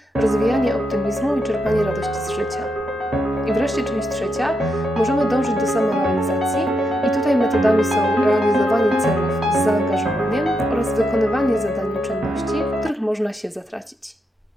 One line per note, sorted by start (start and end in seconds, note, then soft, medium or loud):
0.15 1.62 C#2 medium
0.15 0.35 C#5 medium
0.29 0.48 G#4 soft
0.41 0.61 C#5 soft
0.53 0.73 E5 medium
0.66 0.86 C#5 soft
0.79 0.99 G#4 soft
0.91 1.11 C#5 soft
1.04 1.24 E5 soft
1.16 1.36 C#5 soft
1.29 1.49 G#4 soft
1.42 1.61 C#5 soft
1.54 1.66 E5 medium
1.66 3.08 D#2 medium
1.66 1.85 C5 medium
1.78 1.98 G#4 soft
1.91 2.10 C5 medium
2.02 2.22 F#5 medium
2.15 2.35 C5 soft
2.27 2.47 G#4 soft
2.39 2.59 C5 soft
2.52 2.71 F#5 soft
2.64 2.83 C5 medium
2.76 2.95 G#4 soft
2.88 3.07 C5 medium
3.00 3.12 F#5 medium
3.12 4.55 C#2 medium
3.12 3.32 C#5 medium
3.25 3.44 G#4 soft
3.37 3.56 C#5 medium
3.49 3.69 E5 medium
3.61 3.81 C#5 soft
3.74 3.93 G#4 soft
3.86 4.06 C#5 medium
3.98 4.18 E5 soft
4.11 4.30 C#5 medium
4.23 4.43 G#4 soft
4.36 4.55 C#5 medium
4.48 4.60 E5 medium
4.60 6.01 E2 medium
4.60 4.79 C#5 medium
4.73 4.92 G#4 soft
4.84 5.03 C#5 medium
4.96 5.15 G#5 medium
5.08 5.27 C#5 medium
5.20 5.40 C#4 soft
5.20 5.40 G#4 medium
5.32 5.51 C#5 medium
5.45 5.64 G#5 medium
5.56 5.76 C#4 medium
5.56 5.76 C#5 medium
5.68 5.88 G#4 medium
5.80 6.00 C#5 medium
5.92 6.05 C#4 medium
5.92 6.05 G#5 medium
6.04 7.49 F#2 medium
6.04 6.24 C#5 medium
6.17 6.37 A4 medium
6.29 6.49 C#5 medium
6.41 6.61 F#5 medium
6.54 6.74 C#5 medium
6.67 6.87 C#4 medium
6.67 6.87 A4 medium
6.79 6.99 C#5 medium
6.91 7.11 F#5 medium
7.03 7.23 C#4 medium
7.03 7.23 C#5 medium
7.16 7.36 A4 medium
7.28 7.48 C#5 medium
7.40 7.53 C#4 medium
7.40 7.53 F#5 medium
7.53 9.00 F#2 medium
7.53 7.73 C5 medium
7.66 7.86 G#4 medium
7.79 7.98 C5 medium
7.91 8.11 G#5 medium
8.04 8.24 C5 medium
8.17 8.36 C4 medium
8.17 8.36 G#4 medium
8.29 8.49 C5 medium
8.42 8.61 G#5 medium
8.55 8.74 C4 medium
8.55 8.74 C5 medium
8.67 8.87 G#4 medium
8.79 8.99 C5 medium
8.91 9.04 C4 medium
8.91 9.04 G#5 medium
9.04 9.53 E2 medium
9.04 9.24 C#5 medium
9.16 9.36 G#4 medium
9.29 9.49 C#5 medium
9.42 9.55 G#5 medium
9.54 10.04 F#2 medium
9.54 9.75 C#5 medium
9.67 9.88 A4 medium
9.80 10.01 C#5 medium
9.93 10.06 F#5 medium
10.05 10.58 G#1 medium
10.05 10.27 C5 medium
10.19 10.40 G#4 medium
10.32 10.54 C5 medium
10.46 10.60 F#5 medium
10.59 12.18 C#2 medium
10.59 10.81 C#5 medium
10.72 10.95 G#4 soft
10.87 11.09 C#5 medium
11.00 11.22 E5 medium
11.14 11.36 C#5 medium
11.27 11.49 G#4 soft
11.41 11.63 C#5 soft
11.54 11.76 E5 soft
11.68 11.90 C#5 medium
11.82 12.03 G#4 soft
11.96 12.17 C#5 soft
12.10 12.22 E5 soft
12.22 12.92 C#2 medium
12.35 12.55 E4 soft
12.48 12.68 G#4 soft
12.60 12.81 C#5 soft
12.73 12.92 E5 medium
12.86 12.92 G#5 medium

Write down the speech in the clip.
rozwijanie optymizmu i czerpanie radości z życia. I wreszcie część trzecia. Możemy dążyć do samorealizacji i tutaj metodami są realizowanie celów z zaangażowaniem oraz wykonywanie zadań i czynności, w których można się zatracić.